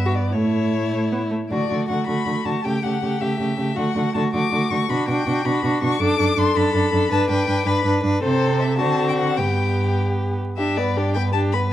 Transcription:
Already playing: G2 B3 E5
0.06 F#4
0.15 D5
0.33 A2 A3 E4 C#5
0.93 A3
1.12 B3
1.31 A3
1.51 D3 A3 F#4 D5
1.70 D3 A3 F#4
1.89 D3 A3 F#4 F#5
2.07 D3 A3 F#4 B5
2.26 D3 A3 F#4
2.45 D3 A3 F#4 A5
2.64 C#3 A3 G4 G5
2.83 C#3 A3 G4 F#5
3.03 C#3 A3 G4
3.21 C#3 A3 G4 E5
3.39 C#3 A3 G4
3.58 C#3 A3 G4
3.76 D3 A3 F#4 F#5
3.95 D3 A3 F#4
4.14 D3 A3 F#4 A5
4.34 D3 A3 F#4 D6
4.52 D3 A3 F#4
4.71 D3 A3 F#4 C#6
4.89 B2 D4 F#4 B5
5.08 B2 D4 F#4 G5
5.26 B2 D4 F#4
5.45 B2 D4 F#4 B5
5.63 B2 D4 F#4
5.82 B2 D4 F#4 C#6
6.00 F#2 D4 A4 D6
6.19 F#2 D4 A4
6.37 F#2 D4 A4 C6
6.56 F#2 D4 A4 B5
6.74 F#2 D4 A4
6.93 F#2 D4 A4
7.11 G2 D4 B4 A5
7.29 G2 D4 B4 G5
7.48 G2 D4 B4
7.65 G2 D4 B4 B5
7.84 G2 D4 B4
8.04 G2 D4 B4
8.22 C3 C4 A4 C5
8.60 E5
8.78 D3 C4 F#4 A5
9.09 G5
9.19 F#5
9.37 G2 B3 G4 G5
10.57 G2 D4 G4 E5
10.77 B3 B4 D5
10.97 D4 G4
11.14 B3 B4 G5
11.33 D4 G4 A5
11.52 B3 B4 B5

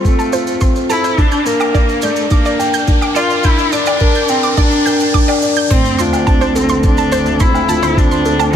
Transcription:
Already playing: C4 F4 A4 C5, riser
0.05 A3 C4, kick, shaker
0.19 A5, shaker
0.33 F4 C5, shaker
0.47 shaker
0.61 C4 C6, kick, shaker
0.76 shaker
0.90 E4 A4 A5, shaker
1.04 C5, shaker
1.18 D4, kick, shaker
1.31 G6, shaker
1.46 A#3 A#4, shaker
1.60 D6, low woodblock, shaker
1.74 D4 D5, kick, shaker
1.89 shaker
2.02 A3 D5 G6, shaker
2.16 shaker
2.31 A#3 D4 D6, kick, shaker
2.45 D5, shaker
2.59 G5, shaker
2.74 G6, shaker
2.87 D4, kick, shaker
3.02 D6, low woodblock, shaker
3.15 F4 A#4 D5, shaker
3.30 shaker
3.44 D4 E4 G6, kick, shaker
3.58 shaker
3.72 D4 D5 D6, shaker
3.86 D5, low woodblock, shaker
4.00 A#4, kick, shaker
4.15 G6, shaker
4.29 C4 G5, shaker
4.43 D6, shaker
4.57 D4 D5, kick, shaker
4.72 shaker
4.86 A#4 G6, low woodblock, shaker
5.00 shaker
5.14 D4 D6, kick, shaker
5.28 D5, low woodblock, shaker
5.42 D5, shaker
5.56 G6, shaker
5.70 D2 C4 C5, kick, crash, sub drop, shaker
5.85 shaker
5.99 D4 F4 C6, shaker
6.13 low woodblock, shaker
6.27 C4 A5, kick, shaker
6.41 C5, shaker
6.55 C4 A4, shaker
6.69 C6, shaker
6.83 C4 D4, kick, shaker
6.97 A5, shaker
7.12 C5, shaker
7.26 shaker
7.40 C4 E4 C6, kick, shaker
7.54 low woodblock, shaker
7.69 F4 A5, shaker
7.83 C5, shaker
7.97 C4 D4, kick, shaker
8.11 C6, shaker
8.25 A4, shaker
8.39 A5, low woodblock, shaker

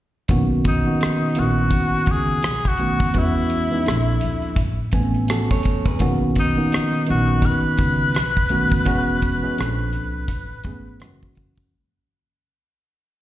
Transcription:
0.28 B1 D#3 A#3 B3 C#4 F#4, kick, closed hi-hat
0.64 D#4, kick, closed hi-hat
0.85 D#3 A#3 B3 C#4 F#4
1.01 cross-stick, closed hi-hat
1.35 A#1 D#3 A#3 B3 C#4 E4, closed hi-hat
1.40 F#4
1.44 F#4
1.71 kick, closed hi-hat
2.06 C#2, kick, closed hi-hat
2.11 G#4
2.42 B1, cross-stick, closed hi-hat
2.65 F#4, kick
2.77 D#3 A3 B3 C#4 F#4, closed hi-hat
3.00 kick
3.14 E2 E3 G#3 B3 C#4 E4 F#4, kick, closed hi-hat
3.50 closed hi-hat
3.71 E3 G#3 B3 C#4 D#4
3.85 A#1 F3 A#3 C4 D4 A4, cross-stick, closed hi-hat
4.21 D2, closed hi-hat
4.42 closed hi-hat
4.56 A1, kick, closed hi-hat
4.92 A1 E3 A3 B3 C4 G#5, kick, closed hi-hat
5.00 C#4
5.14 closed hi-hat
5.28 F#4 A4, cross-stick, closed hi-hat
5.51 A4 C#5, kick
5.63 kick, closed hi-hat
5.86 G#4 B4, kick
5.99 B1 D#3 A#3 B3 C#4 F#4, kick, closed hi-hat
6.35 D#4, kick, closed hi-hat
6.57 D#3 A#3 B3 C#4 D#4
6.72 cross-stick, closed hi-hat
7.07 A#1 D#3 F#3 B3 C#4 D#4 F#4, closed hi-hat
7.28 closed hi-hat
7.42 B4, kick, closed hi-hat
7.78 C#2, kick, closed hi-hat
8.15 B1, cross-stick, closed hi-hat
8.37 kick
8.49 D#3 A3 B3 C#4 F#4, closed hi-hat
8.70 kick, closed hi-hat
8.85 E1 E3 G#3 B3 C#4 F#4, kick, closed hi-hat
9.22 kick, closed hi-hat
9.43 E3 G#3 B3 C#4 F#4
9.58 A#1 A#2 F3 C4 C#4 A4, cross-stick, closed hi-hat
9.65 D4
9.93 C2, closed hi-hat
10.28 A1, kick, closed hi-hat
10.64 G#1 E3 A3 B3 C#4 G#4, kick, closed hi-hat
11.00 F#1 E3 G#3 A#3 C#4 F#4, cross-stick, closed hi-hat
11.23 kick
11.35 kick, closed hi-hat
11.55 kick, closed hi-hat

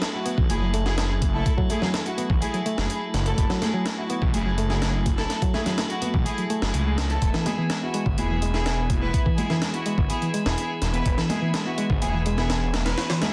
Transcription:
Already playing: F#3 E4 A4
0.02 A3, snare, closed hi-hat
0.14 A3 E4 F#4
0.26 B3, closed hi-hat
0.38 B1 E3, kick
0.50 F#1 A3 E4 G#4, closed hi-hat, high conga
0.62 F#3
0.74 A3, closed hi-hat
0.86 A3 E4 F#4 G#4, snare
0.98 snare, closed hi-hat
1.22 kick, closed hi-hat, high conga
1.34 A3 E4 A4
1.46 kick, closed hi-hat
1.58 F#3, kick
1.69 A3 E4 G#4, closed hi-hat, high conga
1.82 F#3, snare, low conga
1.94 A3, snare, closed hi-hat
2.06 A3 E4 F#4, closed hi-hat
2.18 B3, closed hi-hat
2.30 B1 E3, kick
2.42 A3 E4 G#4, closed hi-hat
2.54 F#3, closed hi-hat
2.66 A3, closed hi-hat
2.78 F#1 A3 E4 F#4 G#4, snare
2.90 closed hi-hat
3.14 F#1, snare, closed hi-hat
3.26 A3 E4 A4, closed hi-hat
3.38 F#1, kick, closed hi-hat
3.50 F#3, snare
3.62 A3 E4 G#4, snare, closed hi-hat, high conga
3.74 F#3
3.85 A3, snare, closed hi-hat
3.98 A3 E4 F#4
4.10 B3, closed hi-hat
4.22 B1 E3, kick
4.34 F#1 A3 E4 G#4, closed hi-hat, high conga
4.46 F#3
4.58 A3, closed hi-hat
4.70 A3 E4 F#4 G#4, snare
4.82 snare, closed hi-hat
5.06 kick, closed hi-hat, high conga
5.18 A3 E4 A4, snare
5.30 snare, closed hi-hat
5.42 F#3, kick, closed hi-hat
5.54 A3 E4 G#4, snare, high conga
5.66 F#3, snare, closed hi-hat, low conga
5.78 A3, snare, closed hi-hat
5.90 A3 E4 F#4, closed hi-hat
6.02 B3, closed hi-hat, high conga
6.14 B1 E3, kick
6.26 A3 E4 G#4, closed hi-hat
6.38 F#3, closed hi-hat
6.50 A3, closed hi-hat
6.62 F#1 A3 E4 F#4 G#4, snare
6.74 C#2, closed hi-hat
6.98 snare, closed hi-hat
7.10 A3 E4 A4, closed hi-hat
7.22 E1 E3 B3 G#4, kick, closed hi-hat
7.34 E3, snare
7.46 G#3 B3 E4 G#4, snare, closed hi-hat, high conga
7.58 E3
7.70 G#3, snare, closed hi-hat
7.82 B3 E4 F#4
7.94 G#3, closed hi-hat
8.06 G#1 D3, kick
8.18 E1 B3 E4 G#4, closed hi-hat, high conga
8.30 E3
8.42 G#3, closed hi-hat
8.54 B3 E4 G#4, snare
8.66 snare, closed hi-hat
8.90 kick, closed hi-hat, high conga
9.02 B3 E4 B4
9.14 kick, closed hi-hat
9.26 E3, kick
9.38 G#3 B3 E4 G#4, closed hi-hat, high conga
9.50 E3, snare, low conga
9.62 G#3, snare, closed hi-hat
9.74 B3 E4 F#4, closed hi-hat
9.86 G#3, closed hi-hat
9.98 G#1 D3, kick
10.10 B3 E4 G#4, closed hi-hat
10.22 E3, closed hi-hat
10.34 G#3, closed hi-hat
10.46 E1 B3 E4 G#4, snare
10.58 closed hi-hat
10.82 E1, snare, closed hi-hat
10.94 B3 E4 B4, closed hi-hat
11.06 E1, kick, closed hi-hat
11.18 E3, snare
11.29 G#3 B3 E4 G#4, snare, closed hi-hat, high conga
11.42 E3
11.54 G#3, snare, closed hi-hat
11.66 B3 E4 F#4
11.78 G#3, closed hi-hat
11.90 G#1 D3, kick
12.01 E1 B3 E4 G#4, closed hi-hat, high conga
12.14 E3
12.26 G#3, closed hi-hat
12.38 B3 E4 G#4, snare
12.50 snare, closed hi-hat
12.74 snare, closed hi-hat, high conga
12.86 B3 E4 B4, snare, closed hi-hat
12.98 snare, closed hi-hat
13.10 E3, snare, closed hi-hat
13.22 G#3 B3 E4 G#4, snare, closed hi-hat, high conga

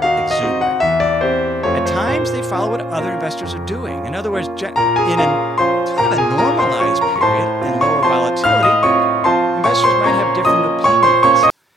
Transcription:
Already playing: D#2 F#5
0.02 D#4 F#4 F5
0.31 D#5
0.43 C4 D#4 F#4
0.61 F#5
0.80 E2 E5
1.00 D5
1.21 C4 G4 C5
1.63 F2 A3 C4 F4 C#5
1.85 C5
2.07 A#2 C5
2.53 C#4 F4
2.98 A#3 C#4 F4 A#4
3.43 F2
3.87 C#4 F4
4.33 A#3 C#4 F4
4.76 A#2 A#4 A#5
4.96 G#4 G#5
5.17 C#4 F4 A#4 F5 A#5
5.58 F3 C#4 F4 C5 C6
5.98 A#2 A#4 A#5
6.18 G#4 G#5
6.38 C#4 F4 A#4 A#5
6.59 C5 C6
6.80 F3 C#4 F4 C#5 C#6
7.01 A#4 A#5
7.16 C#6
7.21 A2 C5 A5 C6
7.61 C4 F4
7.81 C#5 C#6
8.03 F3 C4 F4 C5 A5 C6
8.44 A2 F5 F6
8.63 D#5 D#6
8.83 C4 F4 C#5 C#6
9.24 F3 C4 F4 C5 A5 C6
9.64 A#2 C#5 C#6
9.84 C5 C6
10.04 A#3 C#4 C#5 A#5 C#6
10.45 F3 A#3 C#4 D#5 D#6
10.84 A#2 C#5 C#6
11.03 C5 C6
11.23 A#3 C#4 C#5 C#6
11.43 D#5 D#6

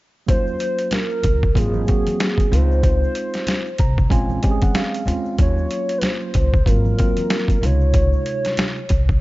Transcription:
0.26 D#2 F#3 A#3 C#4 F4 C5, kick, closed hi-hat, shaker
0.47 shaker
0.59 closed hi-hat, shaker
0.78 closed hi-hat, shaker
0.91 A#4, snare, closed hi-hat, low conga, shaker
1.10 shaker
1.23 C#2, kick, closed hi-hat, low conga, shaker
1.43 kick, shaker
1.55 G#1 F#3 A#3 C4 F4 G#4, kick, closed hi-hat, shaker
1.74 high conga, shaker
1.86 F#3 A#3 C4 F#4, kick, closed hi-hat, shaker
2.07 closed hi-hat, high conga, shaker
2.19 snare, closed hi-hat, shaker
2.38 kick, closed hi-hat, shaker
2.50 C#2 G#3 C4 D#4 F4 C5, closed hi-hat, low conga, shaker
2.72 shaker
2.83 kick, closed hi-hat, shaker
3.03 shaker
3.15 closed hi-hat, shaker
3.34 snare, closed hi-hat, shaker
3.47 snare, closed hi-hat, low conga, shaker
3.66 shaker
3.79 C2 A#5, kick, closed hi-hat, low conga, shaker
3.98 kick, shaker
4.10 A#1 G#3 C4 C#4 F4 G#5, kick, closed hi-hat, shaker
4.30 high conga, shaker
4.42 G#3 C4 C#4 G4, kick, closed hi-hat
4.51 G#4
4.62 F#5, kick, closed hi-hat, high conga, shaker
4.74 F5, snare, closed hi-hat, shaker
4.93 closed hi-hat, shaker
5.05 D#2 G#3 C4 C#4 F4, closed hi-hat, low conga, shaker
5.25 shaker
5.38 D#2 F#3 A#3 F4 C#5, kick, closed hi-hat, shaker
5.58 shaker
5.69 closed hi-hat, shaker
5.89 closed hi-hat, shaker
5.98 B4, closed hi-hat
6.02 C5, snare, low conga, shaker
6.21 shaker
6.34 C#2, kick, closed hi-hat, low conga, shaker
6.54 kick, shaker
6.65 G#1 F#3 A#3 C4 F4 A#4, kick, closed hi-hat, shaker
6.85 high conga, shaker
6.97 F#3 A#3 C4 F4, kick, closed hi-hat
7.17 closed hi-hat, high conga, shaker
7.30 snare, closed hi-hat
7.48 kick, closed hi-hat, shaker
7.61 C#2 C3 G#3 D#4 F4 C#5, closed hi-hat, low conga, shaker
7.81 shaker
7.93 kick, closed hi-hat, shaker
8.13 shaker
8.26 closed hi-hat, shaker
8.45 snare, closed hi-hat, shaker
8.57 snare, closed hi-hat, low conga, shaker
8.76 shaker
8.89 C2, kick, closed hi-hat, low conga, shaker
9.09 kick, shaker

